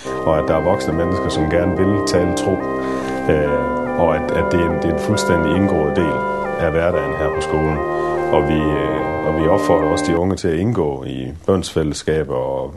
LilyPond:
<<
  \new Staff \with { instrumentName = "Flute" } { \time 4/4 \key c \minor \tempo 4 = 71 c'''8 g''8 c'''8 g''8 c'''8 g''8 c'''8 g''8 | b''8 g''8 b''8 g''8 b''8 g''8 b''8 g''8 | c'''8 g''8 c'''8 g''8 c'''8 g''8 c'''8 g''8 | }
  \new Staff \with { instrumentName = "Oboe" } { \time 4/4 \key c \minor ees''8 c''8 ees''8 c''8 ees''8 c''8 ees''8 c''8 | f''8 d''8 f''8 d''8 f''8 d''8 f''8 d''8 | ees''8 c''8 ees''8 c''8 ees''8 c''8 ees''8 c''8 | }
  \new Staff \with { instrumentName = "Clarinet" } { \time 4/4 \key c \minor g'8 c''8 g'8 c''8 g'8 c''8 g'8 c''8 | d''8 b'8 d''8 b'8 d''8 b'8 d''8 b'8 | g'8 c''8 g'8 c''8 g'8 c''8 g'8 c''8 | }
  \new Staff \with { instrumentName = "French horn" } { \time 4/4 \key c \minor c'4. ees'8 d'4 c'4 | b4 g2~ g8 r8 | g'4 f'4 ees'4 d'4 | }
  \new Staff \with { instrumentName = "Bassoon" } { \clef bass \time 4/4 \key c \minor c,1 | d,2.~ d,8 r8 | ees,1 | }
>>